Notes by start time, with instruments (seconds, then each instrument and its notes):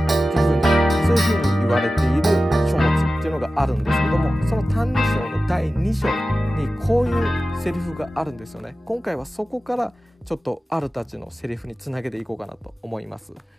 Already playing: picked electric bass D#2, clean electric guitar G3 A#3 D#4 G4 D5, upright piano F4 G4 A#4 D5
0.07 upright piano F4 G4 A#4 D5, tambourine
0.35 picked electric bass D2, upright piano F4 G4 A#4 D5, tambourine
0.63 picked electric bass D#2, clean electric guitar D#3 G3 A#3 D#4 G4 D5, upright piano F4 G4 A#4 D5, tambourine
0.90 tambourine
1.04 picked electric bass F2
1.16 clean electric guitar A#3 D#4 G4 D5, tambourine
1.44 picked electric bass G2, tambourine
1.69 clean electric guitar A#3 D#4
1.75 clean electric guitar G4 D5
1.97 picked electric bass D#2, tambourine
2.24 picked electric bass F2, upright piano F4 G4 A#4 D#5, tambourine
2.51 picked electric bass D2, upright piano F4 G4 A#4 D5, tambourine
2.78 picked electric bass D#2, clean electric guitar D#3 G3 A#3 D#4 G4 C5
3.05 clean electric guitar A#3 D#4 G4 C5
3.60 picked electric bass C2
3.86 picked electric bass D2, clean electric guitar D#3 G3 A#3 D#4
3.90 clean electric guitar G4 C5
4.14 picked electric bass C2
4.41 picked electric bass A#1
4.68 picked electric bass G1
4.95 picked electric bass G#1, clean electric guitar G#3 A#3 D#4 G4 C5
5.21 clean electric guitar D#4 G4 C5
5.35 picked electric bass G#1
5.49 picked electric bass D#2
5.76 picked electric bass C2
6.02 clean electric guitar G#3 A#3 D#4
6.07 clean electric guitar G4 C5
6.30 picked electric bass G#1
6.84 picked electric bass G1
7.06 clean electric guitar F3
7.11 picked electric bass F1, clean electric guitar C4
7.17 clean electric guitar D#4
7.21 clean electric guitar G#4 C5